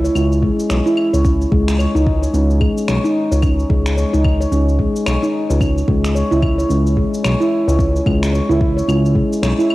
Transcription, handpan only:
0.04 0.15 C#5 medium
0.15 0.41 C#4 medium
0.42 0.58 G#3 medium
0.69 0.79 C#5 medium
0.86 1.12 E4 medium
1.13 1.24 C#5 medium
1.24 1.51 C#4 medium
1.52 1.67 G#3 loud
1.79 1.88 C#5 medium
1.95 2.21 D#4 loud
2.22 2.33 C#5 medium
2.34 2.60 C#4 medium
2.61 2.76 G#3 loud
2.88 2.97 C#5 medium
3.04 3.30 D#4 medium
3.32 3.42 C#5 medium
3.42 3.69 C#4 medium
3.70 3.85 G#3 medium
3.97 4.06 C#5 medium
4.13 4.39 D#4 loud
4.41 4.51 C#5 medium
4.52 4.78 C#4 medium
4.79 4.94 G#3 medium
5.06 5.16 C#5 medium
5.23 5.48 D#4 medium
5.50 5.60 C#5 medium
5.61 5.87 C#4 medium
5.88 6.03 G#3 medium
6.15 6.25 C#5 medium
6.31 6.57 E4 loud
6.58 6.69 C#5 medium
6.69 6.96 C#4 medium
6.97 7.12 G#3 medium
7.24 7.34 C#5 medium
7.40 7.66 E4 loud
7.68 7.78 C#5 medium
7.79 8.05 C#4 medium
8.06 8.22 G#3 medium
8.33 8.43 C#5 medium
8.49 8.75 E4 loud
8.77 8.87 C#5 medium
8.88 9.14 C#4 medium
9.15 9.31 G#3 medium
9.43 9.52 C#5 medium
9.59 9.75 E4 medium

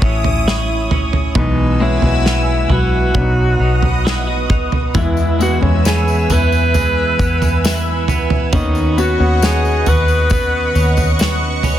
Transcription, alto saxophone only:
0.03 0.87 E4 medium
1.39 1.79 D#4 medium
1.82 2.73 E4 medium
2.72 4.51 F#4 medium
4.96 5.38 E4 medium
5.43 5.59 F#4 medium
5.87 6.34 G#4 medium
6.33 8.10 B4 loud
8.55 8.95 D#4 medium
9.00 9.46 F#4 medium
9.44 9.90 G#4 medium
9.89 11.64 B4 loud

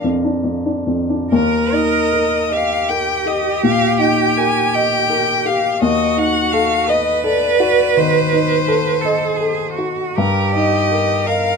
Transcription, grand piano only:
0.00 1.28 A#1 medium
0.00 0.37 F2 soft
0.00 0.17 D4 soft
0.00 1.35 A#4 soft
0.00 1.35 D5 soft
0.00 1.36 F5 medium
0.00 1.36 A#5 medium
0.25 0.58 D4 soft
0.44 0.79 F2 soft
0.66 1.02 D4 soft
0.86 1.23 F2 soft
1.10 1.32 D4 soft
1.32 3.60 D#2 medium
1.72 2.35 D#4 soft
2.13 2.74 A#4 soft
2.50 3.11 D#5 soft
2.90 3.50 A#4 soft
3.26 3.85 G4 soft
3.63 4.22 A#2 soft
3.99 4.58 D#4 soft
4.37 4.96 A#4 soft
4.75 5.32 D#5 medium
5.10 5.67 A#4 soft
5.46 5.82 G4 soft
5.82 7.92 D#2 medium
6.17 6.74 D#4 soft
6.53 7.10 A4 medium
6.89 7.46 D#5 medium
7.24 7.82 A4 soft
7.60 8.18 F#4 medium
7.97 8.54 D#3 medium
8.33 8.90 D#4 medium
8.68 9.25 A4 medium
9.05 9.63 D#5 medium
9.41 10.01 A4 soft
9.78 10.17 F#4 soft
10.18 11.57 G2 medium
10.55 11.13 D#4 soft
10.92 11.49 A#4 soft
11.27 11.57 D#5 soft

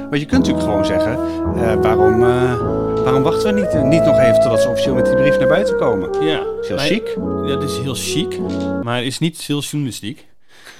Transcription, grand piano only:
0.00 0.31 A2 medium
0.00 0.32 E3 soft
0.00 0.33 G#3 soft
0.00 0.34 C#4 soft
0.00 0.35 D#4 soft
0.32 1.43 E2 medium
0.32 1.45 F#3 soft
0.32 1.47 G#3 soft
0.37 1.49 B3 soft
0.37 1.50 E4 soft
1.45 2.60 E2 medium
1.45 2.61 F#3 soft
1.49 2.62 G#3 soft
1.49 2.62 B3 soft
1.49 2.64 E4 soft
2.61 3.71 A1 medium
2.61 3.73 A3 soft
2.61 3.75 B3 soft
2.66 3.77 C#4 soft
2.66 3.78 E4 soft
3.73 4.86 A1 medium
3.73 4.87 A3 soft
3.73 4.88 B3 soft
3.78 4.89 C#4 soft
3.78 4.90 E4 soft
4.85 7.17 C2 medium
4.85 7.18 A#3 soft
4.89 7.19 C4 soft
4.89 7.20 D4 soft
4.89 7.21 E4 soft
7.17 8.37 F#2 soft
7.17 8.39 A3 soft
7.17 8.41 B3 soft
7.22 8.43 C#4 soft
7.22 8.44 E4 soft
8.39 8.83 F#2 soft
8.39 8.83 A3 soft
8.39 8.83 B3 soft
8.44 8.83 C#4 soft
8.44 8.83 E4 soft

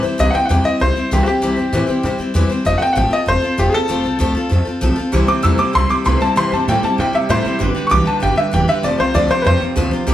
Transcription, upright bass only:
0.04 muted upright bass stroke medium
0.19 0.32 C2 loud
0.50 0.62 E2 medium
0.66 muted upright bass stroke medium
0.81 0.93 C2 loud
1.12 1.24 C2 medium
1.42 1.54 C2 loud
1.57 1.70 G2 medium
1.73 1.85 A2 medium
1.89 muted upright bass stroke medium
2.04 2.16 C3 medium
2.19 muted upright bass stroke medium
2.35 2.47 E2 medium
2.50 muted upright bass stroke medium
2.66 2.78 F1 medium
2.81 muted upright bass stroke medium
2.96 3.09 A1 loud
3.12 muted upright bass stroke medium
3.27 3.40 F1 medium
3.58 3.71 F1 medium
3.74 muted upright bass stroke medium
3.90 4.02 F1 medium
4.04 4.17 C2 loud
4.20 4.33 D2 loud
4.36 muted upright bass stroke medium
4.51 4.64 F2 loud
4.66 muted upright bass stroke medium
4.82 4.94 B1 loud
4.97 muted upright bass stroke medium
5.13 5.25 C2 medium
5.44 5.56 E2 loud
5.60 muted upright bass stroke medium
5.75 5.87 C2 medium
5.91 muted upright bass stroke medium
6.06 6.18 C2 medium
6.37 6.49 C2 medium
6.52 6.65 G2 loud
6.68 6.80 A2 medium
6.83 muted upright bass stroke medium
6.99 7.11 C3 medium
7.14 muted upright bass stroke medium
7.29 7.42 A2 loud
7.45 muted upright bass stroke medium
7.61 7.73 G1 medium
7.76 muted upright bass stroke medium
7.91 8.04 B1 medium
8.07 muted upright bass stroke medium
8.23 8.35 G1 medium
8.53 8.65 E1 loud
8.69 muted upright bass stroke medium
8.84 8.96 F1 loud
8.99 9.12 C2 medium
9.15 9.27 D2 loud
9.30 muted upright bass stroke medium
9.46 9.58 F2 loud
9.62 muted upright bass stroke medium
9.76 9.89 D2 loud
9.92 muted upright bass stroke medium
10.07 10.14 C2 loud

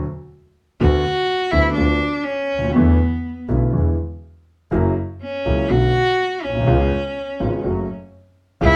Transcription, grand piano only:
0.80 1.01 D2 medium
0.80 1.01 D3 medium
0.80 1.01 A3 medium
0.80 1.01 B3 medium
0.80 1.01 F#4 medium
1.52 1.73 D2 medium
1.52 1.73 D3 medium
1.52 1.74 A3 soft
1.52 1.74 B3 medium
1.52 1.73 F#4 medium
1.77 1.98 D2 medium
1.77 1.98 D3 medium
1.77 1.98 A3 soft
1.77 1.98 B3 soft
1.77 1.98 F4 medium
2.58 2.64 C#2 soft
2.64 2.70 D2 medium
2.70 2.76 D#2 medium
2.76 2.96 E2 medium
2.76 2.96 D3 medium
2.76 2.96 E3 medium
2.76 2.96 A3 medium
2.76 2.96 B3 medium
2.76 2.96 E4 medium
3.48 3.69 B1 medium
3.48 3.69 B2 medium
3.48 3.69 D3 soft
3.48 3.69 A3 soft
3.48 3.70 B3 soft
3.48 3.69 E4 soft
3.72 3.94 E2 medium
3.72 3.94 D3 soft
3.72 3.94 E3 medium
3.72 3.94 G#3 soft
3.72 3.94 B3 soft
3.72 3.94 E4 soft
4.71 4.93 F#2 medium
4.71 4.92 C#3 medium
4.71 4.92 F#3 medium
4.71 4.93 A#3 medium
4.71 4.93 E4 medium
5.45 5.67 C#2 medium
5.45 5.67 C#3 medium
5.45 5.66 F#3 soft
5.45 5.67 A#3 soft
5.45 5.66 E4 medium
5.70 5.91 B1 medium
5.70 5.91 B2 medium
5.70 5.91 D3 soft
5.70 5.91 A3 soft
5.70 5.91 B3 soft
5.70 5.91 F#4 soft
6.49 6.56 A#1 soft
6.55 6.61 B1 medium
6.61 6.68 C2 medium
6.67 6.88 C#2 medium
6.67 6.88 C#3 medium
6.67 6.88 G#3 medium
6.67 6.88 B3 medium
6.67 6.88 F4 medium
7.40 7.61 G#1 medium
7.40 7.61 G#2 medium
7.40 7.61 C#3 medium
7.40 7.61 G#3 soft
7.40 7.61 B3 soft
7.40 7.61 F4 medium
7.64 7.85 F#2 medium
7.64 7.85 C#3 soft
7.64 7.85 F#3 medium
7.64 7.85 A3 soft
7.64 7.85 F#4 medium
8.61 8.76 C#2 medium
8.61 8.76 C#3 medium
8.61 8.76 E3 medium
8.61 8.76 G#3 medium
8.61 8.76 E4 medium

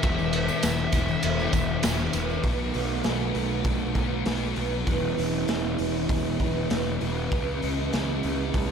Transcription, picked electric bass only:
0.04 0.48 E1 loud
0.64 0.86 E1 medium
0.93 1.15 E1 medium
1.24 1.46 E1 loud
1.53 1.76 E1 medium
1.84 2.06 E1 medium
2.14 2.37 E1 medium
2.44 2.70 B1 medium
2.75 3.01 B1 medium
3.05 3.31 B1 medium
3.35 3.61 B1 medium
3.65 3.91 B1 medium
3.95 4.21 B1 medium
4.26 4.52 B1 medium
4.57 4.83 B1 medium
4.87 5.13 E1 medium
5.18 5.44 E1 medium
5.49 5.75 E1 medium
5.79 6.05 E1 medium
6.10 6.36 E1 medium
6.40 6.66 E1 medium
6.71 6.97 E1 medium
7.01 7.27 E1 medium
7.32 7.58 C#2 medium
7.63 7.89 C#2 medium
7.94 8.19 C#2 medium
8.24 8.50 C#2 medium
8.54 8.71 C#2 medium

